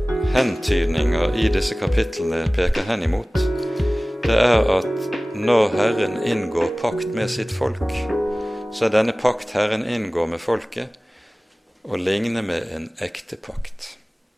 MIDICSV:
0, 0, Header, 1, 5, 480
1, 0, Start_track
1, 0, Key_signature, 5, "minor"
1, 0, Tempo, 594059
1, 789, Time_signature, 4, 2, 24, 8
1, 10544, End_track
2, 0, Start_track
2, 0, Title_t, "Marimba"
2, 0, Program_c, 0, 12
2, 71, Note_on_c, 0, 66, 80
2, 149, Note_off_c, 0, 66, 0
2, 548, Note_on_c, 0, 68, 89
2, 627, Note_off_c, 0, 68, 0
2, 790, Note_on_c, 0, 66, 96
2, 868, Note_off_c, 0, 66, 0
2, 1149, Note_on_c, 0, 68, 81
2, 1306, Note_off_c, 0, 68, 0
2, 1508, Note_on_c, 0, 71, 87
2, 1665, Note_off_c, 0, 71, 0
2, 1749, Note_on_c, 0, 68, 93
2, 2088, Note_off_c, 0, 68, 0
2, 2709, Note_on_c, 0, 66, 97
2, 2787, Note_off_c, 0, 66, 0
2, 3071, Note_on_c, 0, 68, 71
2, 3227, Note_off_c, 0, 68, 0
2, 3427, Note_on_c, 0, 70, 83
2, 3584, Note_off_c, 0, 70, 0
2, 3667, Note_on_c, 0, 68, 76
2, 3746, Note_off_c, 0, 68, 0
2, 3906, Note_on_c, 0, 66, 74
2, 3985, Note_off_c, 0, 66, 0
2, 4388, Note_on_c, 0, 68, 89
2, 4467, Note_off_c, 0, 68, 0
2, 4628, Note_on_c, 0, 66, 91
2, 4707, Note_off_c, 0, 66, 0
2, 4989, Note_on_c, 0, 68, 76
2, 5145, Note_off_c, 0, 68, 0
2, 5348, Note_on_c, 0, 70, 83
2, 5505, Note_off_c, 0, 70, 0
2, 5586, Note_on_c, 0, 66, 88
2, 5926, Note_off_c, 0, 66, 0
2, 6547, Note_on_c, 0, 68, 81
2, 7956, Note_off_c, 0, 68, 0
2, 10544, End_track
3, 0, Start_track
3, 0, Title_t, "Grand piano"
3, 0, Program_c, 1, 0
3, 0, Control_c, 1, 64, 127
3, 0, Note_on_c, 1, 52, 64
3, 0, Note_on_c, 1, 64, 62
3, 0, Note_on_c, 1, 66, 61
3, 0, Note_on_c, 1, 68, 76
3, 66, Note_off_c, 1, 52, 0
3, 66, Note_on_c, 1, 52, 50
3, 69, Note_off_c, 1, 64, 0
3, 69, Note_on_c, 1, 64, 45
3, 72, Note_off_c, 1, 66, 0
3, 72, Note_on_c, 1, 66, 48
3, 75, Note_off_c, 1, 68, 0
3, 75, Note_on_c, 1, 68, 58
3, 781, Note_off_c, 1, 66, 0
3, 783, Note_on_c, 1, 56, 69
3, 788, Note_off_c, 1, 52, 0
3, 788, Note_on_c, 1, 63, 61
3, 789, Note_off_c, 1, 64, 0
3, 792, Note_off_c, 1, 68, 0
3, 793, Note_on_c, 1, 66, 63
3, 799, Control_c, 1, 64, 0
3, 800, Note_on_c, 1, 71, 76
3, 933, Control_c, 1, 64, 127
3, 2674, Note_off_c, 1, 56, 0
3, 2677, Note_off_c, 1, 63, 0
3, 2679, Note_off_c, 1, 66, 0
3, 2682, Note_off_c, 1, 71, 0
3, 2700, Note_on_c, 1, 49, 69
3, 2706, Note_on_c, 1, 61, 61
3, 2712, Note_on_c, 1, 63, 62
3, 2717, Note_on_c, 1, 64, 75
3, 2720, Control_c, 1, 64, 0
3, 2866, Control_c, 1, 64, 127
3, 3881, Note_off_c, 1, 49, 0
3, 3884, Note_off_c, 1, 61, 0
3, 3887, Note_off_c, 1, 63, 0
3, 3890, Note_off_c, 1, 64, 0
3, 3906, Note_on_c, 1, 49, 52
3, 3908, Note_on_c, 1, 61, 47
3, 3911, Note_on_c, 1, 63, 47
3, 3915, Note_on_c, 1, 64, 59
3, 4620, Note_off_c, 1, 61, 0
3, 4620, Note_on_c, 1, 51, 66
3, 4627, Note_on_c, 1, 58, 58
3, 4628, Note_off_c, 1, 49, 0
3, 4630, Note_off_c, 1, 63, 0
3, 4632, Note_off_c, 1, 64, 0
3, 4633, Note_on_c, 1, 61, 61
3, 4638, Note_on_c, 1, 66, 75
3, 4640, Control_c, 1, 64, 0
3, 4775, Control_c, 1, 64, 127
3, 6273, Note_off_c, 1, 51, 0
3, 6276, Note_off_c, 1, 58, 0
3, 6279, Note_off_c, 1, 61, 0
3, 6282, Note_off_c, 1, 66, 0
3, 6306, Note_on_c, 1, 51, 57
3, 6309, Note_on_c, 1, 58, 49
3, 6312, Note_on_c, 1, 61, 52
3, 6315, Note_on_c, 1, 66, 61
3, 6532, Note_on_c, 1, 56, 80
3, 6544, Note_off_c, 1, 66, 0
3, 6544, Note_on_c, 1, 63, 71
3, 6548, Note_off_c, 1, 51, 0
3, 6549, Note_off_c, 1, 58, 0
3, 6551, Note_off_c, 1, 61, 0
3, 6556, Note_on_c, 1, 66, 77
3, 6561, Control_c, 1, 64, 0
3, 6568, Note_on_c, 1, 71, 87
3, 6683, Control_c, 1, 64, 127
3, 9056, Note_off_c, 1, 56, 0
3, 9068, Note_off_c, 1, 63, 0
3, 9080, Note_off_c, 1, 66, 0
3, 9092, Note_off_c, 1, 71, 0
3, 10501, Control_c, 1, 64, 0
3, 10544, End_track
4, 0, Start_track
4, 0, Title_t, "808-style bass"
4, 0, Program_c, 2, 38
4, 0, Note_on_c, 2, 28, 93
4, 116, Note_off_c, 2, 28, 0
4, 190, Note_on_c, 2, 30, 96
4, 285, Note_off_c, 2, 30, 0
4, 549, Note_on_c, 2, 30, 101
4, 740, Note_off_c, 2, 30, 0
4, 790, Note_on_c, 2, 32, 114
4, 1076, Note_off_c, 2, 32, 0
4, 1148, Note_on_c, 2, 30, 91
4, 1339, Note_off_c, 2, 30, 0
4, 1512, Note_on_c, 2, 32, 89
4, 1606, Note_off_c, 2, 32, 0
4, 2470, Note_on_c, 2, 32, 88
4, 2565, Note_off_c, 2, 32, 0
4, 10544, End_track
5, 0, Start_track
5, 0, Title_t, "Drums"
5, 310, Note_on_c, 9, 38, 113
5, 391, Note_off_c, 9, 38, 0
5, 790, Note_on_c, 9, 36, 102
5, 871, Note_off_c, 9, 36, 0
5, 1148, Note_on_c, 9, 36, 94
5, 1228, Note_off_c, 9, 36, 0
5, 1512, Note_on_c, 9, 36, 89
5, 1593, Note_off_c, 9, 36, 0
5, 1990, Note_on_c, 9, 36, 105
5, 2071, Note_off_c, 9, 36, 0
5, 2231, Note_on_c, 9, 38, 114
5, 2311, Note_off_c, 9, 38, 0
5, 2710, Note_on_c, 9, 36, 100
5, 2790, Note_off_c, 9, 36, 0
5, 3067, Note_on_c, 9, 36, 96
5, 3148, Note_off_c, 9, 36, 0
5, 3429, Note_on_c, 9, 38, 101
5, 3432, Note_on_c, 9, 36, 87
5, 3510, Note_off_c, 9, 38, 0
5, 3512, Note_off_c, 9, 36, 0
5, 3669, Note_on_c, 9, 36, 82
5, 3750, Note_off_c, 9, 36, 0
5, 4151, Note_on_c, 9, 38, 110
5, 4231, Note_off_c, 9, 38, 0
5, 5111, Note_on_c, 9, 38, 66
5, 5192, Note_off_c, 9, 38, 0
5, 5349, Note_on_c, 9, 38, 105
5, 5430, Note_off_c, 9, 38, 0
5, 5589, Note_on_c, 9, 48, 52
5, 5670, Note_off_c, 9, 48, 0
5, 5710, Note_on_c, 9, 48, 53
5, 5791, Note_off_c, 9, 48, 0
5, 5829, Note_on_c, 9, 47, 71
5, 5910, Note_off_c, 9, 47, 0
5, 5949, Note_on_c, 9, 47, 62
5, 6030, Note_off_c, 9, 47, 0
5, 6069, Note_on_c, 9, 45, 82
5, 6150, Note_off_c, 9, 45, 0
5, 6189, Note_on_c, 9, 45, 76
5, 6270, Note_off_c, 9, 45, 0
5, 6308, Note_on_c, 9, 43, 94
5, 6389, Note_off_c, 9, 43, 0
5, 6429, Note_on_c, 9, 43, 81
5, 6509, Note_off_c, 9, 43, 0
5, 6549, Note_on_c, 9, 38, 97
5, 6630, Note_off_c, 9, 38, 0
5, 10544, End_track
0, 0, End_of_file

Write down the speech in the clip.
hentydninger i disse kapitlene peker hen imot, det er at når Herren inngår pakt med sitt folk, så er denne pakt Herren inngår med folket, å ligne med en ekte pakt.